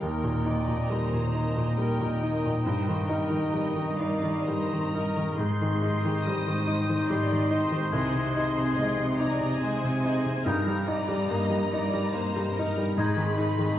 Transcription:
0.01 cello section D#2, grand piano D#2, clarinet D#4, viola section A#4, oboe D#5, violin section G5, flute section A#5
0.23 grand piano A#2
0.45 grand piano D#4, violin section A#4 D#5, viola section D5
0.68 grand piano A#2
0.90 cello section D#2, grand piano G3, viola section C5, violin section A#5
1.13 grand piano A#2
1.34 grand piano D#4, violin section A#4 D#5
1.57 grand piano A#2
1.77 cello section D#2, grand piano G3, viola section A#4, violin section G5
2.01 grand piano A#2
2.20 grand piano D#4, violin section A#4 D#5, viola section D#5
2.45 grand piano A#2
2.64 cello section G2, grand piano G2, violin section A#4 D#5 G5, viola section C5
2.88 grand piano D#3
3.09 grand piano D#4, viola section A#4, violin section A#4 D#5
3.30 grand piano D#3
3.52 cello section G2, grand piano G3, viola section D#5
3.75 grand piano D#3
3.98 grand piano D#4, violin section A#4 D#5 F5, viola section D5
4.23 grand piano D#3
4.46 cello section G2, grand piano G3, viola section C5, violin section A#5
4.72 grand piano D#3
4.92 grand piano D#4, violin section A#4 D#5, viola section A#4
5.16 grand piano D#3
5.36 cello section G#2, grand piano G#2, clarinet D#4, viola section G#4, oboe D#5, violin section C6, flute section G6
5.61 grand piano D#3
5.81 grand piano D#4, violin section G4 D#5
6.05 grand piano D#3
6.24 cello section G#2, grand piano G3, viola section C5, violin section D#6
6.47 grand piano D#3
6.67 grand piano D#4, violin section G4 D#5
6.89 grand piano D#3
7.09 cello section G#2, grand piano G3, viola section D5, violin section C6
7.31 grand piano D#3
7.49 grand piano D#4, violin section G4 D#5, viola section C5
7.72 grand piano D#3
7.91 grand piano C2, cello section C3, violin section G#4 D#5 C6, flute section G#6
8.15 grand piano C3
8.33 grand piano D#4, violin section G#4 D#5
8.58 grand piano C3
8.76 cello section C3, grand piano G#3, viola section D#5
8.99 grand piano C3
9.17 grand piano D#4, violin section G#4 D#5 A#5, viola section D5
9.40 grand piano C3
9.60 cello section C3, grand piano G#3, viola section C5, violin section G#5
9.84 grand piano C3
10.02 grand piano D#4, violin section G#4 D#5, viola section C5
10.26 grand piano C3
10.44 cello section G2, grand piano G2, clarinet D#4, viola section A#4, oboe D#5, violin section A#5, flute section G6
10.67 grand piano G3
10.87 violin section D#4 D#5, grand piano D#4, viola section D5
11.09 grand piano G3
11.30 cello section G2, grand piano A#3, viola section D#5
11.50 grand piano G3
11.71 violin section D#4 D#5, grand piano D#4, viola section D5
11.94 grand piano G3
12.14 cello section G2, grand piano A#3, viola section C5
12.36 grand piano G3
12.55 violin section D#4 D#5, grand piano D#4, viola section A#4
12.77 grand piano G3
12.96 cello section G#2, grand piano G#2, violin section D#4 D#5 B5, clarinet D#4, viola section G#4, oboe D#5, flute section G#6
13.16 grand piano D#3
13.37 violin section D#4 D#5, grand piano D#4
13.58 grand piano D#3

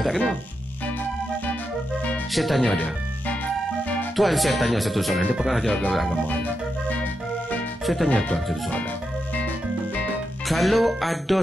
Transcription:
0.20 upright bass C2, clean electric guitar G4 A#4 C5, accordion C5 D#5 G5, clarinet C5, low conga, high timbale, long guiro
0.51 upright bass C2, long guiro
0.80 clean electric guitar D4 G4 B4, accordion D5 G5, high conga, short guiro
0.96 accordion G5 B5, short guiro
1.12 upright bass D2, long guiro
1.26 accordion D#5 G5, high conga
1.42 upright bass D2, clean electric guitar D4 G4 B4, accordion D5 G5, high conga, short guiro
1.58 accordion D5 F5, short guiro
1.73 upright bass C2, accordion A#4 D#5, long guiro
1.90 accordion C5 D#5
2.03 clean electric guitar D#4 G4 A#4, high conga, short guiro
2.19 low conga, short guiro
2.32 upright bass A#1, accordion A#4 F5, long guiro
2.49 high conga
2.63 upright bass A#1, clean electric guitar D#4 G4 A#4, clarinet A#4, high conga, low conga, short guiro
2.79 short guiro
2.94 upright bass C2, clarinet D5, long guiro
3.25 clean electric guitar D4 F4 A#4, accordion D5 G5, high conga, short guiro
3.40 accordion G5 A#5, short guiro
3.55 upright bass F2, long guiro
3.71 accordion D#5 G5, high conga
3.86 upright bass F2, clean electric guitar D4 F4 A#4, accordion D5 G5, high conga, short guiro
4.02 accordion F5 G#5, short guiro
4.16 upright bass C2, accordion D#5 G5, long guiro
4.32 accordion D#5 G5
4.46 clean electric guitar D#4 G4 C5, high conga, short guiro
4.62 low conga, short guiro
4.77 upright bass G2, accordion C5 D#5, high conga, long guiro
4.97 low conga
5.07 upright bass G2, clean electric guitar D#4 G4 C5, clarinet C5, short guiro
5.17 low conga
5.22 short guiro
5.27 low conga
5.37 upright bass C2, clarinet D5, cowbell, long guiro
5.67 clean electric guitar D4 G4 B4, accordion D5 G5, high conga, short guiro
5.84 accordion G5 B5, short guiro
5.98 upright bass D2, cowbell, long guiro
6.14 accordion D#5 G5, high conga
6.29 upright bass D2, clean electric guitar D4 G4 B4, accordion D5 G5, high conga, short guiro
6.44 accordion D5 F5, short guiro
6.59 upright bass C2, accordion A#4 D#5, cowbell, long guiro
6.76 accordion C5 D#5
6.90 clean electric guitar D#4 G4 A#4, high conga, short guiro
7.05 low conga, short guiro
7.20 upright bass A#1, accordion A#4 F5, cowbell, long guiro
7.50 upright bass A#1, clean electric guitar D#4 G4 A#4, high conga, low conga, low timbale, short guiro
7.66 short guiro
7.80 upright bass C2, accordion A#4 D5, cowbell, long guiro
7.96 accordion D5 F5
8.10 clean electric guitar D4 F4 A#4, accordion D5 G5, high conga, short guiro
8.27 accordion D5 F5, short guiro
8.41 upright bass F2, cowbell, long guiro
8.56 accordion F5 G#5, high conga
8.72 upright bass F2, clean electric guitar D4 F4 A#4, accordion D5 G5, high conga, short guiro
8.87 accordion D5 F5, short guiro
9.01 upright bass C2, accordion C5 D#5, cowbell, long guiro
9.32 clean electric guitar D#4 G4 C5, clarinet D#5, high conga, short guiro
9.47 clarinet D5, high conga, high timbale, short guiro
9.62 upright bass G2, clarinet C5, cowbell, high conga, long guiro
9.78 clarinet C5, low conga, high timbale
9.92 upright bass A#1, clean electric guitar D#4 G4 C5, clarinet D#5, low conga, low timbale, short guiro
10.08 upright bass C2, low conga, low timbale, short guiro
10.22 upright bass C2, high conga, high timbale, long guiro
10.39 clean electric guitar D4 G4 C5
10.54 clean electric guitar D4 G4 D5, high conga, high timbale, short guiro
10.69 clarinet C5, high timbale, short guiro
10.84 upright bass C2, high conga, high timbale, long guiro

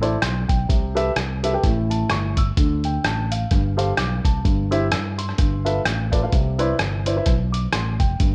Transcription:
Already playing: fingered electric bass A1
0.01 upright piano E4 A4 C5 D5, closed hi-hat
0.22 fingered electric bass B1, upright piano C6, cross-stick, closed hi-hat
0.48 fingered electric bass B1, upright piano G5, kick, closed hi-hat
0.69 fingered electric bass C2, upright piano C3, kick, closed hi-hat
0.95 upright piano G4 A4 B4 E5, closed hi-hat
1.16 fingered electric bass C2, cross-stick, closed hi-hat
1.43 upright piano G4 A4 B4 E5, closed hi-hat
1.53 upright piano G4 A4 B4 G5
1.63 fingered electric bass A1, upright piano A2, kick, cross-stick, closed hi-hat
1.90 upright piano A5, closed hi-hat
2.10 fingered electric bass G1, upright piano C#6, cross-stick, closed hi-hat
2.37 upright piano E6, kick, closed hi-hat
2.57 fingered electric bass D2, upright piano D3, kick, closed hi-hat
2.84 upright piano G5, closed hi-hat
3.04 fingered electric bass A1, upright piano A5, cross-stick, closed hi-hat
3.31 upright piano F5, closed hi-hat
3.51 fingered electric bass G1, upright piano G2, kick, cross-stick, closed hi-hat
3.77 upright piano G4 A4 C5 F5, closed hi-hat
3.97 fingered electric bass B1, upright piano D6, cross-stick, closed hi-hat
4.25 fingered electric bass C2, upright piano A5, kick, closed hi-hat
4.45 fingered electric bass G1, upright piano G2, kick, closed hi-hat
4.71 upright piano E4 G4 C5 E5, closed hi-hat
4.92 fingered electric bass G2, upright piano E6, cross-stick, closed hi-hat
5.18 upright piano C6, closed hi-hat
5.29 cross-stick
5.38 fingered electric bass G1, upright piano G2, kick, cross-stick, closed hi-hat
5.65 upright piano F4 A4 B4 E5, closed hi-hat
5.85 fingered electric bass A1, cross-stick, closed hi-hat
6.12 upright piano F4 A4 B4 D5, kick, closed hi-hat
6.22 upright piano F4 A4 B4 F5
6.32 fingered electric bass C2, upright piano C3, kick, closed hi-hat
6.59 upright piano E4 B4 C5 D5, closed hi-hat
6.79 fingered electric bass G1, cross-stick, closed hi-hat
7.06 upright piano E4 B4 C5 D5, closed hi-hat
7.16 upright piano E4 B4 C5 E5
7.26 fingered electric bass B1, kick, cross-stick, closed hi-hat
7.52 upright piano D6, closed hi-hat
7.73 fingered electric bass A1, upright piano C6, cross-stick, closed hi-hat
8.00 fingered electric bass F1, upright piano G5, kick, closed hi-hat
8.20 fingered electric bass G1, upright piano G2, kick, closed hi-hat

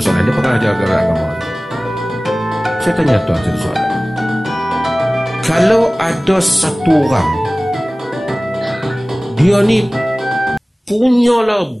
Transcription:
0.05 upright bass D2, nylon-string guitar D3 A3 C4 F#4, flute B4, cavaquinho D5, pandeiro
0.20 pandeiro
0.32 nylon-string guitar A3 C4 F#4, pandeiro
0.44 cavaquinho F#5, pandeiro
0.60 upright bass B1, nylon-string guitar A2, flute A4, pandeiro
0.75 nylon-string guitar A3 C4 F#4, pandeiro
0.86 cavaquinho E5, pandeiro
1.00 nylon-string guitar D4 G4 B4, pandeiro
1.15 upright bass E2, nylon-string guitar E3, flute B4, pandeiro
1.30 pandeiro
1.41 nylon-string guitar D4 G4 B4, cavaquinho D5, pandeiro
1.55 pandeiro
1.70 upright bass A#1, flute B4, pandeiro
1.85 nylon-string guitar D4 G4 B4, pandeiro
1.97 pandeiro
2.10 pandeiro
2.25 upright bass A1, nylon-string guitar A3 E4 G4 C5, flute A4, cavaquinho C5, pandeiro
2.40 pandeiro
2.51 pandeiro
2.64 nylon-string guitar E4 G4 C5, cavaquinho F#5, pandeiro
2.80 upright bass A1, nylon-string guitar E3, pandeiro
2.94 pandeiro
3.06 nylon-string guitar E4 G4 C5, cavaquinho E5, pandeiro
3.19 pandeiro
3.34 upright bass B1, nylon-string guitar B2 A3 D#4 F#4, flute F#4, cavaquinho D#5, pandeiro
3.49 pandeiro
3.61 pandeiro
3.74 nylon-string guitar A3 D#4, cavaquinho G5, pandeiro
3.90 upright bass B1, nylon-string guitar F#3, pandeiro
4.04 pandeiro
4.16 nylon-string guitar A3 D#4 F#4, cavaquinho F#5, pandeiro
4.29 pandeiro
4.44 upright bass E2, nylon-string guitar E3 B3 D4 G4, flute G4, cavaquinho B4, pandeiro
4.59 pandeiro
4.71 nylon-string guitar B3 D4 G4, pandeiro
4.84 cavaquinho E5, pandeiro
5.00 upright bass B1, nylon-string guitar B2, pandeiro
5.14 nylon-string guitar B3 D4 G4, pandeiro
5.26 cavaquinho D5, pandeiro
5.38 nylon-string guitar B3 D4 G4, pandeiro
5.54 upright bass B1, nylon-string guitar E3 B3 D4 G4, flute E4, cavaquinho E5, pandeiro
5.68 pandeiro
5.80 nylon-string guitar B3 D4 G4, pandeiro
5.93 pandeiro
6.03 flute F#4
6.09 upright bass F#2, nylon-string guitar B2, flute E4, pandeiro
6.23 nylon-string guitar B3 D4 G4, pandeiro
6.35 pandeiro
6.48 pandeiro
6.63 upright bass G2, nylon-string guitar G3 B3 D4 A4, pandeiro
6.78 flute F#5, pandeiro
6.90 nylon-string guitar B3 D4 A4, flute G5, pandeiro
7.03 flute A#5, pandeiro
7.18 upright bass G2, nylon-string guitar D3, flute B5, pandeiro
7.33 nylon-string guitar B3 D4 A4, flute A5, pandeiro
7.45 flute G5, pandeiro
7.57 flute F#5, pandeiro
7.73 upright bass C2, nylon-string guitar C3 B3 E4 G4, flute E5, pandeiro
7.88 flute G4, pandeiro
7.99 flute B4, pandeiro
8.12 nylon-string guitar B3 E4 G4, flute D5, pandeiro
8.28 upright bass C2, nylon-string guitar G2, flute E5, pandeiro
8.42 pandeiro
8.54 nylon-string guitar B3 E4 G4, pandeiro
8.67 pandeiro
8.82 upright bass B1, nylon-string guitar B2 B3 D4 G4, pandeiro
8.97 pandeiro
9.09 nylon-string guitar B3 D4 G4, pandeiro
9.22 pandeiro
9.37 upright bass B1, nylon-string guitar B2, pandeiro
9.52 nylon-string guitar B3 D4 G4, pandeiro
9.64 pandeiro
9.76 pandeiro
9.92 upright bass C2, nylon-string guitar C3 C4 E4 G4, flute E5, pandeiro
10.06 pandeiro
10.18 flute G5, pandeiro
10.31 nylon-string guitar C4 E4 G4, pandeiro
10.47 upright bass D2, nylon-string guitar G2, pandeiro

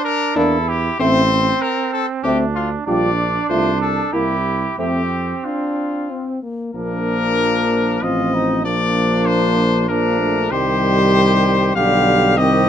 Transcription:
Already playing: flugelhorn D4
0.05 trumpet A#4
0.36 tuba E2, euphonium A#3, french horn D4, flugelhorn E4, trumpet A4
0.69 trumpet G4
0.99 tuba A1, euphonium A3, flugelhorn C4, french horn C4, trumpet C5
1.62 trumpet A#4
1.93 trumpet A4
2.24 tuba D2, euphonium A3, french horn C4, flugelhorn D4, trumpet G4
2.55 trumpet F4
2.87 tuba A#1, euphonium G3, flugelhorn D4, french horn F4, trumpet D5
3.49 tuba C2, euphonium A3, french horn F4, trumpet C5
3.81 trumpet A4
4.13 tuba C2, euphonium A#3, flugelhorn E4, french horn E4, trumpet G4
4.78 tuba F2, euphonium A3, french horn C4, flugelhorn C4, trumpet G4
5.45 french horn D4, trumpet F4
6.11 french horn C4
6.43 french horn A#3
6.74 tuba A#1, euphonium F3, french horn A#3, flugelhorn D4, trumpet A#4
8.02 tuba A1, euphonium F3, french horn C4, flugelhorn F4, trumpet D#5
8.35 flugelhorn D#4
8.65 tuba A#1, euphonium F3, french horn A#3, flugelhorn D4, trumpet D5
9.26 trumpet C5
9.89 euphonium F3, french horn A#3, flugelhorn D4, trumpet A#4
10.20 french horn A3
10.51 tuba C2, euphonium D#3, french horn G3, flugelhorn G4, trumpet C5
11.76 tuba B1, euphonium D3, french horn G3, flugelhorn G4, trumpet F5
12.37 tuba C2, euphonium D#3, french horn C4, flugelhorn G4, trumpet D#5

